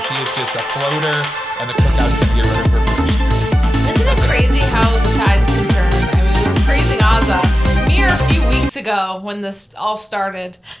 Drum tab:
CC |----------------|x---------------|----------------|----------------|
RD |----------------|x-x-x-x-x-x-x-x-|x-x-x-x-x-x-x-x-|x-x-x-x-x-x-x-x-|
HH |x-oxx-oxx-ox----|x-oxx-oxx-oxx-ox|x-oxx-oxx-oxx-ox|x-oxx-oxx-oxx-ox|
SD |oooooooooooo----|----o-------o---|-o--o-------o---|----o-------o---|
CG |---o------------|--o--------o-o--|--o------o-----o|--o--------o-o--|
BD |----------------|o---o---o---o---|o---o-o-o---o---|o---o---o---o---|

CC |----------------|
RD |x-x-x-x-x-x-x-x-|
HH |x-oxx-oxx-oxx-ox|
SD |-o--o-------o---|
CG |--o------o-----o|
BD |o---o-o-o---o---|